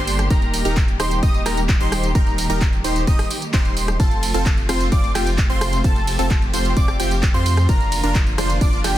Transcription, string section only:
0.00 0.26 D3 medium
0.00 0.27 G3 medium
0.00 3.96 A#3 medium
0.00 3.96 G4 medium
0.31 3.96 D#3 medium
0.31 3.96 G3 medium
4.00 7.65 C3 medium
4.00 8.97 F3 medium
4.00 7.65 A3 medium
4.00 5.83 F4 medium
5.84 7.67 G4 medium
7.69 8.97 D3 medium
7.69 8.97 A#3 medium
7.69 8.97 F4 medium

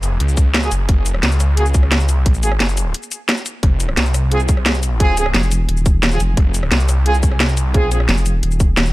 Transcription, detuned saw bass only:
0.00 0.19 F#1 medium
0.20 0.70 C#2 medium
0.72 0.87 F#1 loud
0.89 1.22 F#1 loud
1.23 2.21 C#2 loud
2.21 2.43 B1 loud
2.43 2.59 A1 loud
2.60 2.93 F#1 loud
3.63 3.96 F1 loud
3.97 5.33 C2 medium
6.37 6.70 F1 loud
6.71 7.67 C2 loud
7.67 7.94 B1 loud
7.94 8.07 A#1 loud

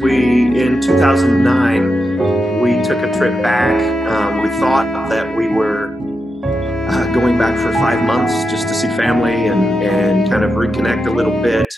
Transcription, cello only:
0.00 0.11 C#4 soft
0.10 0.50 B3 soft
0.49 2.22 C#4 medium
2.24 3.61 D#4 soft
3.64 5.73 E4 soft
6.47 9.03 E4 soft
9.06 10.30 D#4 medium
10.31 10.75 G#3 soft
10.74 11.17 C4 soft
11.16 11.54 D#4 soft
11.55 11.65 C#4 medium

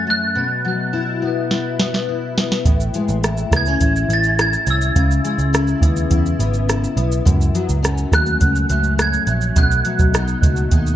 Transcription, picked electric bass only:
2.65 2.89 A1 medium
3.09 3.43 A1 medium
3.51 3.75 C#2 medium
3.81 4.04 A1 medium
4.09 4.55 A1 medium
4.67 4.90 C2 loud
4.96 5.19 C#2 loud
5.38 5.73 C#2 medium
5.81 6.05 D#2 medium
6.11 6.34 E2 medium
6.39 6.85 G#1 medium
6.97 7.20 B1 loud
7.26 7.49 C#2 loud
7.69 8.04 C#2 medium
8.12 8.35 D#2 medium
8.41 8.64 C#2 medium
8.70 9.16 C#2 medium
9.27 9.50 A#1 loud
9.56 9.79 B1 loud
9.99 10.34 B1 medium
10.42 10.65 C#2 medium
10.71 10.95 D#2 loud

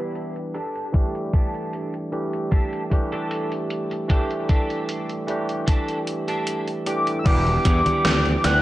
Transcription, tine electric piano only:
0.00 0.52 E3 medium
0.00 0.52 G3 medium
0.00 0.52 B3 medium
0.00 0.53 D4 medium
0.00 0.53 G4 medium
0.92 2.07 E3 medium
0.92 2.08 G3 medium
0.92 2.08 A3 medium
0.92 2.08 D4 medium
0.92 2.09 G4 medium
2.12 2.87 E3 medium
2.12 2.87 G3 medium
2.12 2.87 A3 medium
2.12 2.87 D4 medium
2.12 2.87 G4 medium
2.90 4.05 E3 medium
2.90 4.05 G3 medium
2.90 4.06 A3 medium
2.90 4.06 D4 medium
2.90 4.06 G4 medium
4.08 5.23 E3 medium
4.08 5.24 G3 medium
4.08 5.24 A3 medium
4.08 5.24 D4 medium
4.08 5.25 G4 loud
5.27 6.82 E3 medium
5.27 6.82 G3 medium
5.27 6.83 A3 medium
5.27 6.83 D4 medium
5.27 6.83 G4 medium
6.86 7.02 E3 medium
6.86 7.02 G3 medium
6.86 7.02 A3 medium
6.86 7.03 D4 medium
6.86 7.03 G4 medium
7.24 8.39 E3 medium
7.24 8.39 G3 medium
7.24 8.40 B3 medium
7.24 8.40 D4 medium
7.24 8.40 G4 loud
8.43 8.61 E3 medium
8.43 8.61 G3 medium
8.43 8.61 B3 medium
8.43 8.61 D4 medium
8.43 8.61 G4 medium

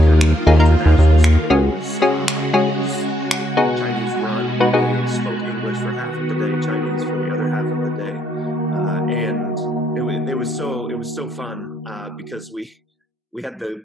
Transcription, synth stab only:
0.00 0.15 A#3 medium
0.00 0.15 D#4 medium
0.00 0.15 F4 medium
0.00 0.15 A#4 loud
0.47 0.54 A#3 medium
0.47 0.54 D#4 medium
0.47 0.54 F4 medium
0.47 0.55 G#4 loud
0.59 1.21 A#3 medium
0.59 1.21 D#4 medium
0.59 1.21 F4 medium
0.59 1.21 A#4 loud
1.50 1.91 G#3 medium
1.50 1.92 C#4 medium
1.50 1.92 F#4 medium
1.50 1.92 G#4 loud
2.02 2.32 G#3 medium
2.02 2.33 C#4 medium
2.02 2.33 F#4 medium
2.02 2.33 G#4 loud
2.53 3.15 G#3 medium
2.53 3.15 C#4 medium
2.53 3.15 F#4 medium
2.53 3.15 G#4 loud
3.57 4.40 B3 loud
3.57 4.40 D#4 medium
3.57 4.40 F#4 medium
3.57 4.40 G#4 loud
4.60 4.68 B3 medium
4.60 4.68 D#4 medium
4.60 4.68 F#4 medium
4.60 4.68 B4 loud
4.73 5.35 B3 medium
4.73 5.35 D#4 medium
4.73 5.35 F#4 medium
4.73 5.35 G#4 medium

